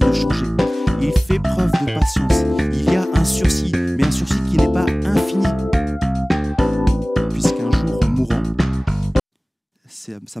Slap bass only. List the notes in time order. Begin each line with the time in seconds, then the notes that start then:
0.01 A1
0.30 A1
0.87 A1
1.30 G1
1.44 C2
1.58 A1
1.87 A2
2.16 C2
2.30 D2
2.59 D2
3.16 C2
3.45 D2
3.73 F2
4.02 C2
4.30 C2
4.59 D2
4.87 D2
5.44 C2
5.73 D2
6.02 C2
6.30 D2
6.59 A1
7.16 A1
7.73 A1
8.02 G1
8.30 A1
8.58 C2
8.87 G1
9.16 A1